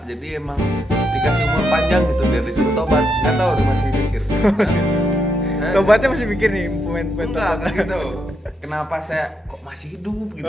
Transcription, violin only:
0.92 G5
1.27 F5
1.61 D#5
1.96 C5
2.87 G5
2.92 A5
3.25 F#5
3.47 G5

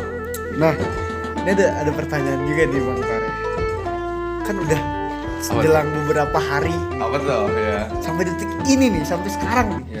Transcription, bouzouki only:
0.84 A4
0.89 G4
0.97 A4
1.37 D4
1.93 E4
2.19 F4
2.75 G4
2.96 G4
3.02 A4
3.44 B4
3.58 A4
3.79 G4
3.86 F4
4.40 E4
4.69 D4
5.11 D4
5.52 D4
5.80 A4
6.34 G4
6.62 F4
6.91 G4
6.99 G4
7.06 G4
7.15 G4
7.22 G4
7.29 G4
7.36 G4
7.47 A4
7.89 F4
8.04 E4
8.60 D4
9.01 E4
9.15 D4

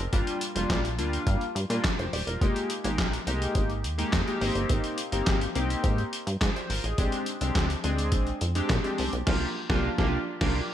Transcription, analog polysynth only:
0.12 G3 A#3 D4 F4
0.55 G3 A#3 D4 F4
0.98 G3 A#3 D4 F4
1.70 G3 A#3 D4 F4
1.99 G4 C5
2.13 G4 D5
2.27 F4 A#4
2.41 G#3 A#3 D#4 G4
2.84 G#3 A#3 D#4 G4
3.27 G#3 A#3 D#4 G4
3.98 G#3 A#3 D#4 G4
4.26 G#3 A#3 D#4 G4
4.41 A#3 C4 D#4 G4
5.12 A#3 C4 D#4 G4
5.55 A#3 C4 D#4 G4
6.41 G#4 D5
6.56 G4 C5
6.70 F4 A#4
6.84 D#4 G#4
6.98 G#3 C4 D4 G4
7.41 G#3 C4 D4 G4
7.84 G#3 C4 D4 G#4
8.55 G#3 C4 D4 G4
8.84 G#3 C4 D4 G4
9.26 A#3 D4 F4 G4
9.69 A#3 D4 F4 G4
9.98 A#3 D4 F4 G4
10.41 A#3 D4 F4 G4

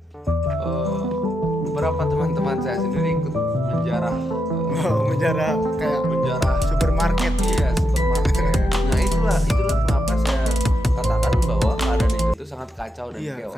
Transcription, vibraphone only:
0.27 D5 D6
0.46 E5 E6
0.66 D5 D6
0.85 B4 B5
1.24 A4 A5
1.81 B4 B5
2.00 A4 A5
2.19 B4 B5
2.38 G4 G5
2.77 B4 B5
2.96 B4 B5
3.35 D5 D6
3.54 E5 E6
3.73 D5 D6
3.93 C5 C6
4.31 B4 B5
4.88 C5 C6
5.08 B4 B5
5.27 C5 C6
5.46 A4 A5
5.85 C5 C6
6.04 C5 C6
6.23 B4 B5
6.42 D5 D6
6.62 E5 E6
6.81 D5 D6
7.00 B4 B5
7.39 A4 A5
7.97 B4 B5
8.15 A4 A5
8.35 B4 B5
8.54 G4 G5
8.93 B4 B5
9.11 B4 B5
9.50 D5 D6
9.69 E5 E6
9.88 D5 D6
10.08 C5 C6
10.47 B4 B5
11.04 C5 C6
11.24 B4 B5
11.42 C5 C6
11.62 A4 A5
12.00 C5 C6
12.19 C5 C6

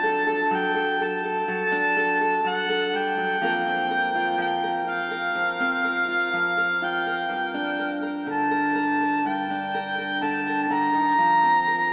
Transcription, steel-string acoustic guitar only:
Already playing: F#3 D4
0.03 A4
0.27 A4
0.51 F#3
0.75 A4
1.00 A4
1.24 A4
1.48 F#3
1.72 D4
1.97 A4
2.21 A4
2.44 F#3
2.69 A4
2.93 G3
3.18 F#3
3.41 F3 A#3 C4 F4 A#4
3.66 C4
3.91 A#4
4.15 F4
4.38 F3
4.64 A#4
4.87 F4
5.11 A#4
5.35 F3
5.60 C4
5.84 A#4
6.08 F4
6.33 F3
6.57 A#4
6.82 F4
7.06 A#4
7.29 G2
7.54 D4
7.79 A#4
8.02 A#4
8.26 D3
8.51 A#4
8.75 A#4
9.01 A#4
9.25 G2
9.50 D4
9.74 A#4
9.98 A#4
10.22 D3
10.47 A#4
10.70 D3
10.94 D#3
11.18 F3
11.43 C4
11.67 A#4

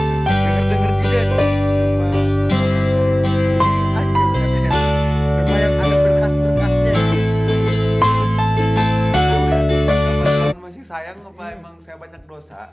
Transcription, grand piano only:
Already playing: A5
0.26 G5
1.31 C5
1.38 D5
3.60 C6
4.15 B5
4.71 A5
8.02 C6
8.38 A5
8.77 A5
9.14 F#5
9.52 E5
9.88 D5
10.26 D5

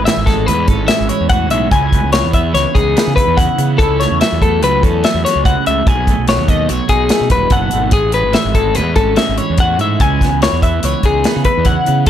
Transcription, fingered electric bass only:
0.17 G#1
0.48 E2
0.68 G#1
1.00 G#1
1.21 E2
1.52 B1
1.72 C#2
2.04 C#2
2.24 E2
2.55 C#2
2.75 C#2
3.07 C#3
3.27 E2
3.58 C#3
3.79 C#2
4.11 E2
4.32 E2
4.63 C#2
4.84 E2
5.14 E2
5.36 C#2
5.67 C#2
5.86 B1
6.18 B1
6.38 D#2
6.70 B1
6.89 B1
7.21 B2
7.31 D#1
7.51 F#1
7.73 G#1
7.92 A1
8.24 G#1
8.45 G#1
8.77 E2
8.96 G#1
9.29 G#1
9.50 E2
9.81 G#2
10.01 C#2
10.32 C#2
10.53 E2
10.84 C#2
11.04 C#2
11.36 C#3
11.57 E2
11.88 C#3

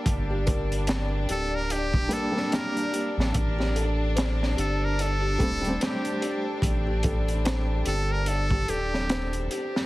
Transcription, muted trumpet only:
1.31 A4
1.55 A#4
1.72 G4
2.13 A4
2.55 A#4
4.59 A4
4.85 A#4
5.02 A4
5.84 G4
7.88 A4
8.12 A#4
8.28 A4
8.70 G4

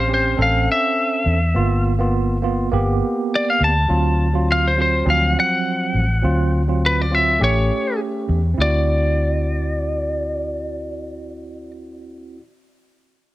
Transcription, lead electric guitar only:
0.00 C5
0.14 C5
0.42 F5
0.72 E5
3.35 D5
3.50 F5
3.64 A5
4.52 F5
4.67 C5
4.82 C5
5.10 F5
5.40 F#5
6.86 B4
7.01 D5
7.15 E5
7.44 C#5
8.62 D5

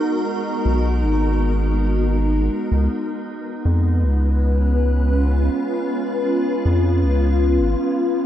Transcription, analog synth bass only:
0.65 B1
1.03 G#1
2.72 C#2
3.65 F2
4.03 C#2
6.65 F2
7.03 C#2
7.59 G#1

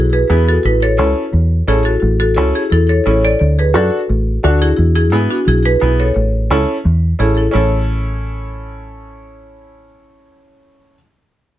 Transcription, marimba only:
Already playing: E4 G#4
0.13 G#4 B4
0.30 G#4 B4
0.48 F#4 A4
0.66 E4 B4
0.82 A4 C#5
1.68 E4 G#4
1.85 F#4 A4
2.20 F#4 A4
2.55 E4 G#4
2.72 E4 A4
2.89 A4 C#5
3.07 A4 C#5
3.25 A4 D5
3.59 G#4 B4
3.76 F#4 A4
4.44 D4 F#4
4.62 E4 G#4
4.95 E4 G#4
5.30 D4 F#4
5.48 E4 G#4
5.65 G#4 B4
6.00 A4 C#5
7.20 E4 G#4
7.37 E4 A4
7.54 C#5

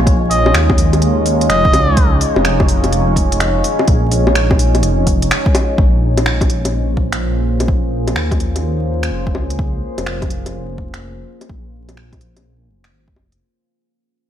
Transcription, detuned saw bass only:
Already playing: A#1
0.55 D#2
1.50 F1
1.73 C#2
2.37 F1
2.84 F1
3.88 A#1
4.83 F1
5.78 A#1
6.97 A#1
8.16 D#2
9.11 F1
9.35 C#2
9.98 F1
10.46 F1
11.49 A#1
12.69 F1
12.93 G#1
13.16 F1

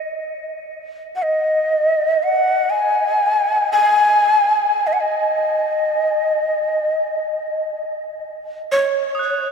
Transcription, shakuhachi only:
1.16 F#5
1.23 D#5
2.23 F#5
2.70 G#5
3.72 G#5
4.87 D#5
4.93 F#5
5.00 D#5
8.72 C#5

